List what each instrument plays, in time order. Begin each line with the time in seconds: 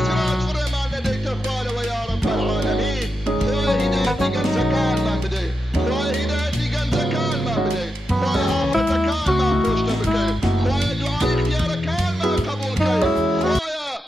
Already playing: upright bass B1, bass clarinet A#2, grand piano D#3 G#3 C#4 F#4, tenor saxophone F#3
0.28 hi-hat pedal, ride
0.67 hi-hat pedal, ride
0.91 upright bass D#2
1.04 upright bass G#1, ride
1.44 hi-hat pedal, ride
1.69 ride
1.84 hi-hat pedal, ride
2.08 upright bass F#1
2.22 upright bass G#1, grand piano D#3 G#3 C#4 F#4, ride
2.62 grand piano D#3 G#3 C#4 F#4, ride
3.02 hi-hat pedal, ride
3.26 grand piano D#3 G#3 C#4 G#4, ride
3.41 upright bass G#1, ride
3.67 bass clarinet F#3, tenor saxophone C#4
3.79 grand piano F#3 B3 F4 A#4, hi-hat pedal, ride
4.04 bass clarinet D#3, tenor saxophone B3, snare, ride
4.18 upright bass G1, grand piano D#3 G#3 C#4 F#4, bass clarinet F#3, tenor saxophone C#4, hi-hat pedal
4.34 bass clarinet F3, tenor saxophone D4
4.44 bass clarinet F#3, tenor saxophone D#4, snare, ride
4.57 upright bass B1, grand piano D#3 G#3 C#4 F#4
4.97 hi-hat pedal, ride
5.22 ride
5.36 ride
5.74 upright bass D#2, grand piano D#3 G#3 C#4 F#4, ride
6.14 hi-hat pedal, ride
6.39 ride
6.52 upright bass A#1, hi-hat pedal, ride
6.78 ride
6.91 upright bass G#1, grand piano C#3 F#3 B3 F4, ride
7.31 ride
7.56 grand piano D#3 G#3 C#4 F#4
7.70 hi-hat pedal, ride
7.95 ride
8.09 upright bass F#2, bass clarinet E3, tenor saxophone B3, ride
8.34 bass clarinet E3, grand piano G#3 C#4 F#4 A4, tenor saxophone C#4, kick, crash
8.47 upright bass E2, hi-hat pedal
8.61 upright bass C#2
8.73 upright bass A1, bass clarinet G#3, tenor saxophone E4, ride
8.87 upright bass D#2, hi-hat pedal, ride
9.12 ride
9.26 upright bass C#2, bass clarinet A3, tenor saxophone F#4, ride
9.50 grand piano E3 A3 D#4 F#4, kick
9.65 upright bass A1, hi-hat pedal, ride
9.89 snare, ride
10.04 upright bass G#1, bass clarinet G#3, tenor saxophone E4, hi-hat pedal, ride
10.28 ride
10.42 upright bass F#1, grand piano E3 A3 D#4 F#4, snare, ride
10.67 kick
10.81 upright bass A1, hi-hat pedal, ride
11.06 ride
11.20 upright bass B1, grand piano F#3 B3 E4 G#4, hi-hat pedal, ride
11.45 ride
11.59 upright bass E2, ride
11.98 upright bass F#2, hi-hat pedal, ride
12.23 grand piano F#3 B3 E4 G#4, ride
12.37 upright bass G#2, hi-hat pedal, ride
12.62 ride
12.76 upright bass F#2, bass clarinet F#3, ride
12.80 tenor saxophone D#4
13.01 bass clarinet G#3, grand piano C#4 F#4 G#4 C#5, tenor saxophone E4, kick, crash
13.15 upright bass E2, hi-hat pedal
13.41 bass clarinet A3, tenor saxophone F#4, ride
13.54 upright bass C#2, hi-hat pedal, ride